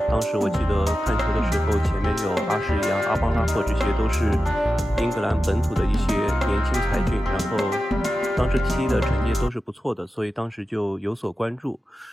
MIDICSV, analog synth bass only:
0, 0, Header, 1, 2, 480
1, 0, Start_track
1, 0, Tempo, 652174
1, 399, Time_signature, 4, 2, 24, 8
1, 6989, End_track
2, 0, Start_track
2, 0, Title_t, "Analog synth bass"
2, 0, Program_c, 0, 38
2, 59, Note_on_c, 0, 36, 92
2, 119, Note_off_c, 0, 36, 0
2, 401, Note_on_c, 0, 39, 106
2, 692, Note_off_c, 0, 39, 0
2, 782, Note_on_c, 0, 34, 77
2, 1117, Note_on_c, 0, 39, 95
2, 1128, Note_off_c, 0, 34, 0
2, 1409, Note_off_c, 0, 39, 0
2, 1496, Note_on_c, 0, 39, 81
2, 1557, Note_off_c, 0, 39, 0
2, 1978, Note_on_c, 0, 39, 99
2, 2038, Note_off_c, 0, 39, 0
2, 2319, Note_on_c, 0, 39, 109
2, 2610, Note_off_c, 0, 39, 0
2, 2697, Note_on_c, 0, 34, 80
2, 3037, Note_on_c, 0, 39, 97
2, 3048, Note_off_c, 0, 34, 0
2, 3330, Note_off_c, 0, 39, 0
2, 3422, Note_on_c, 0, 34, 81
2, 3697, Note_off_c, 0, 34, 0
2, 3904, Note_on_c, 0, 39, 89
2, 4178, Note_off_c, 0, 39, 0
2, 4243, Note_on_c, 0, 29, 104
2, 4532, Note_off_c, 0, 29, 0
2, 4622, Note_on_c, 0, 36, 89
2, 4961, Note_on_c, 0, 29, 99
2, 4972, Note_off_c, 0, 36, 0
2, 5251, Note_off_c, 0, 29, 0
2, 5341, Note_on_c, 0, 29, 82
2, 5400, Note_off_c, 0, 29, 0
2, 5821, Note_on_c, 0, 29, 95
2, 5880, Note_off_c, 0, 29, 0
2, 6162, Note_on_c, 0, 29, 106
2, 6452, Note_off_c, 0, 29, 0
2, 6538, Note_on_c, 0, 36, 85
2, 6874, Note_on_c, 0, 29, 106
2, 6885, Note_off_c, 0, 36, 0
2, 6989, Note_off_c, 0, 29, 0
2, 6989, End_track
0, 0, End_of_file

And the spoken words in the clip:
当时我记得看球的时候，前面有阿什利杨、阿邦拉霍，这些都是英格兰本土的一些年轻才俊。然后当时踢的成绩都是不错的，所以当时就有所关注。